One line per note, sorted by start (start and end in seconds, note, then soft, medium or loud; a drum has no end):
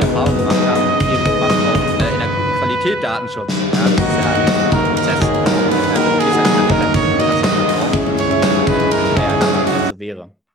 0.01 1.96 B1 medium
0.01 1.96 B2 medium
0.01 0.35 B3 medium
0.01 0.35 D#4 medium
0.01 0.35 G#4 medium
0.01 0.35 B4 medium
0.01 kick loud
0.01 closed hi-hat medium
0.26 2.03 D#5 loud
0.26 kick medium
0.26 closed hi-hat medium
0.38 1.16 B3 medium
0.38 1.16 D#4 medium
0.38 1.16 G#4 medium
0.38 1.17 B4 medium
0.38 closed hi-hat soft
0.50 snare medium
0.50 clap medium
0.50 closed hi-hat medium
0.75 closed hi-hat medium
1.00 kick medium
1.00 closed hi-hat medium
1.13 snare soft
1.25 1.92 B3 medium
1.25 1.92 D#4 medium
1.25 1.92 G#4 medium
1.25 1.92 B4 medium
1.25 kick medium
1.25 closed hi-hat medium
1.50 snare loud
1.50 clap medium
1.50 closed hi-hat medium
1.75 kick medium
1.75 closed hi-hat medium
1.88 closed hi-hat soft
2.00 3.49 B4 medium
2.00 kick medium
2.00 crash medium
3.48 snare soft
3.73 snare medium
3.85 snare medium
3.97 5.92 D#2 medium
3.97 7.89 D#2 medium
3.97 5.91 D#3 medium
3.97 7.89 D#3 medium
3.97 4.31 A#3 medium
3.97 4.31 D#4 medium
3.97 7.89 F#4 medium
3.97 4.31 F#4 medium
3.97 4.69 F#4 medium
3.97 7.89 A#4 medium
3.97 4.31 A#4 medium
3.97 4.31 D#5 medium
3.97 kick loud
3.97 crash loud
4.10 ride soft
4.21 ride medium
4.21 tambourine soft
4.34 4.68 A#3 medium
4.34 4.68 D#4 medium
4.34 4.68 F#4 medium
4.34 4.68 A#4 medium
4.34 4.68 D#5 medium
4.34 ride soft
4.47 snare loud
4.47 clap medium
4.47 ride medium
4.47 tambourine medium
4.60 ride soft
4.71 5.16 A#3 medium
4.71 5.16 D#4 medium
4.71 5.16 F#4 medium
4.71 5.16 A#4 medium
4.71 4.95 A#4 loud
4.71 5.16 F#5 medium
4.71 kick medium
4.71 ride medium
4.71 tambourine medium
4.85 ride soft
4.96 5.22 A#4 loud
4.96 ride medium
4.96 tambourine soft
5.10 ride soft
5.21 5.87 A#3 medium
5.21 5.87 D#4 medium
5.21 5.88 F#4 medium
5.21 5.47 G#4 medium
5.21 5.88 A#4 medium
5.21 5.88 C#5 medium
5.21 kick loud
5.21 ride medium
5.34 ride soft
5.45 5.70 A#4 medium
5.45 snare loud
5.45 clap medium
5.45 ride medium
5.45 tambourine medium
5.59 ride soft
5.70 5.97 B4 medium
5.70 open hi-hat medium
5.70 ride medium
5.70 tambourine soft
5.84 ride soft
5.95 7.89 D#2 medium
5.95 7.89 D#3 medium
5.95 6.28 A#3 medium
5.95 6.28 D#4 medium
5.95 6.29 F#4 medium
5.95 6.21 A#4 loud
5.95 6.29 A#4 medium
5.95 6.29 F#5 medium
5.95 hi-hat pedal medium
5.95 ride medium
6.19 6.72 G#4 loud
6.19 ride medium
6.19 tambourine soft
6.32 6.65 A#3 medium
6.32 6.65 D#4 medium
6.32 6.66 F#4 medium
6.32 6.66 A#4 medium
6.32 6.66 F#5 medium
6.32 ride soft
6.45 snare loud
6.45 clap medium
6.45 ride medium
6.45 tambourine medium
6.57 ride soft
6.68 7.13 A#3 medium
6.68 7.13 D#4 medium
6.68 7.13 F#4 medium
6.68 7.14 A#4 medium
6.68 6.94 A#4 loud
6.68 7.14 D#5 medium
6.68 kick medium
6.68 ride medium
6.68 tambourine medium
6.82 ride soft
6.94 7.21 C#5 loud
6.94 kick medium
6.94 ride medium
6.94 tambourine medium
7.18 7.84 A#3 medium
7.18 7.85 D#4 medium
7.18 7.85 F#4 medium
7.18 7.85 A#4 medium
7.18 7.85 D#5 medium
7.18 7.44 D#5 loud
7.18 ride medium
7.18 tambourine soft
7.32 ride soft
7.44 7.78 D#5 medium
7.44 snare loud
7.44 clap medium
7.44 ride medium
7.44 tambourine medium
7.69 open hi-hat medium
7.69 ride medium
7.69 tambourine medium
7.81 ride soft
7.92 9.87 C#2 medium
7.92 9.90 C#3 medium
7.92 9.87 C#3 medium
7.92 8.26 C#4 medium
7.92 9.90 C#4 medium
7.92 8.26 E4 medium
7.92 9.90 E4 medium
7.92 9.90 G#4 medium
7.92 8.26 G#4 medium
7.92 8.26 C#5 medium
7.92 8.26 E5 medium
7.92 kick loud
7.92 hi-hat pedal medium
7.92 ride medium
8.06 ride soft
8.17 8.69 C#5 medium
8.17 ride medium
8.17 tambourine soft
8.30 8.63 C#4 medium
8.30 8.63 E4 medium
8.30 8.63 G#4 medium
8.30 8.63 C#5 medium
8.30 8.64 E5 medium
8.30 ride soft
8.43 snare loud
8.43 clap medium
8.43 ride medium
8.43 tambourine medium
8.55 ride soft
8.66 9.11 C#4 medium
8.66 9.11 E4 medium
8.66 9.11 G#4 medium
8.66 8.93 B4 loud
8.66 9.11 C#5 medium
8.66 9.11 D#5 medium
8.66 kick medium
8.66 ride medium
8.66 tambourine medium
8.80 ride soft
8.91 9.18 A#4 medium
8.91 ride medium
8.91 tambourine medium
9.04 snare soft
9.16 9.82 C#4 medium
9.16 9.83 E4 medium
9.16 9.65 G#4 medium
9.16 9.83 G#4 medium
9.16 9.83 C#5 medium
9.16 9.83 F#5 medium
9.16 kick medium
9.16 ride medium
9.16 tambourine soft
9.29 ride soft
9.41 snare loud
9.41 clap medium
9.41 ride medium
9.41 tambourine medium
9.54 ride soft
9.66 9.90 F#4 medium
9.66 open hi-hat medium
9.66 ride medium
9.66 tambourine medium
9.79 ride soft